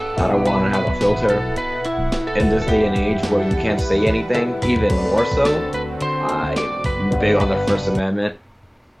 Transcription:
Already playing: grand piano G2 D4 G4 B4 F#5, analog synth pad G3 B4 F#5, lead electric guitar A4
0.17 fretless electric bass B1, grand piano B2 E4 F#4 B4 F#5, analog synth pad B3 E4, kick, open hi-hat
0.35 lead electric guitar G4
0.45 lead electric guitar B4, closed hi-hat
0.73 lead electric guitar B4, closed hi-hat
0.87 fretless electric bass B1, kick
1.01 fretless electric bass A1, snare, closed hi-hat, tambourine
1.29 fretless electric bass B1, lead electric guitar A4, closed hi-hat
1.56 fretless electric bass B2, lead electric guitar B4, closed hi-hat
1.85 lead electric guitar E4, closed hi-hat
1.98 fretless electric bass B1
2.12 snare, closed hi-hat, tambourine
2.27 lead electric guitar A4
2.40 fretless electric bass D2, grand piano E4 F#4 B4 F#5, kick, open hi-hat
2.62 lead electric guitar A4
2.67 fretless electric bass E2, grand piano E3 E4 G4 B4 F#5, analog synth pad G3, lead electric guitar G4, kick, closed hi-hat
2.96 kick, closed hi-hat
3.10 fretless electric bass F#2
3.23 fretless electric bass F#2, violin section A4, snare, closed hi-hat, tambourine
3.51 fretless electric bass E2, kick, closed hi-hat
3.79 violin section B4, kick, closed hi-hat
3.93 fretless electric bass E2
4.07 fretless electric bass E3, kick, closed hi-hat
4.34 grand piano E4 G4 B4 F#5, violin section E4, lead electric guitar A4, closed hi-hat, high tom
4.62 fretless electric bass C2, lead electric guitar B4, mid tom, open hi-hat
4.76 floor tom
4.89 fretless electric bass D2, grand piano D3 C4 D4 F#4 A4 C#5, analog synth pad D3 C4 F#4, kick, closed hi-hat, crash
4.97 grand piano D5
5.18 lead electric guitar B4, closed hi-hat
5.31 fretless electric bass C2, kick
5.45 fretless electric bass D2, lead electric guitar A4, snare, closed hi-hat, tambourine
5.73 fretless electric bass D2, lead electric guitar B4, closed hi-hat
6.01 fretless electric bass D3, lead electric guitar C5, closed hi-hat
6.29 closed hi-hat
6.43 fretless electric bass D2
6.56 lead electric guitar D5, snare, closed hi-hat, tambourine
6.84 fretless electric bass F#1, lead electric guitar B4, kick, open hi-hat
7.11 fretless electric bass G1, grand piano G2 B3 D4 G4 C5 F#5, analog synth pad G3 B4 F#5, kick, closed hi-hat
7.20 grand piano D5
7.40 lead electric guitar B4, kick, closed hi-hat
7.54 fretless electric bass G1
7.68 fretless electric bass F#1, snare, closed hi-hat, tambourine
7.95 fretless electric bass G1, kick, closed hi-hat

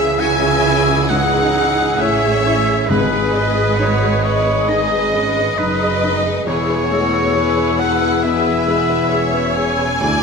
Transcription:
Already playing: felt piano C#2 G#3 G#4, double bass section C#2, timpani C#3, cello section C#3, french horn section E3 C#4, violin section C#4 G#4 E5, viola section G#4, clarinet G#4, oboe E5, flute section E6
0.19 felt piano E4, violin section F#4 G#5, viola section E5, oboe G#5
0.42 felt piano G#4
0.64 violin section E4, felt piano E4
0.87 felt piano G#4
1.09 felt piano G#2, viola section D#4, violin section D#4 G#4 F#5, oboe F#5
1.33 felt piano G#4
1.55 felt piano G#3, violin section C#4
1.78 felt piano G#4
1.99 double bass section A1, cello section A2, felt piano E4, viola section C#5, violin section E5, oboe E5
2.23 felt piano G#4
2.46 felt piano E4
2.68 felt piano G#4
2.88 double bass section G#1, timpani G#2, cello section G#2, felt piano G#2, french horn section G#3 D#5, violin section D#4 G#4 B4, clarinet G#4, viola section B4, oboe B4, flute section D#6
3.12 felt piano G#4
3.33 felt piano G#3, violin section E4, viola section D#5
3.57 felt piano G#4
3.77 felt piano D#4, violin section F#4 B4, viola section C#5
4.01 felt piano G#4
4.22 violin section E4 C#5, viola section B4, oboe C#5, felt piano D#5
4.47 felt piano G#4
4.67 felt piano D#3, violin section D#4 D#5, viola section G#4, oboe D#5
4.91 felt piano G#4
5.12 felt piano G#3, violin section C#4, viola section B4
5.37 felt piano G#4
5.57 double bass section F#1, cello section F#2, violin section D#4 B4, felt piano D#4, oboe B4, viola section D#5
5.81 felt piano G#4
6.03 violin section D#4, felt piano D#4
6.26 felt piano G#4
6.45 double bass section E1, cello section E2, felt piano E2, french horn section B3 E4, violin section E4 G#4 C#5, viola section G#4, clarinet G#4, oboe C#5, flute section E6
6.70 felt piano B4
6.89 felt piano G#3, viola section A3, violin section F#4
7.13 felt piano B4
7.34 violin section E4 G#4, felt piano G#4, viola section B4
7.58 felt piano B4
7.78 violin section A4 F#5, viola section B4, felt piano B4, oboe F#5
8.02 felt piano B4
8.23 felt piano B2, viola section G#4, violin section B4 E5, oboe E5
8.46 felt piano B4
8.67 felt piano G#3, violin section G#4, viola section B4
8.90 felt piano B4
9.11 violin section C#4 G#4, felt piano G#4, viola section C#5
9.34 felt piano B4
9.55 felt piano G#4, violin section G#5, oboe G#5
9.78 felt piano B4
10.00 felt piano D2, cello section D2, double bass section D2, french horn section A3 E4, violin section D4, clarinet E4, viola section D5, flute section E6

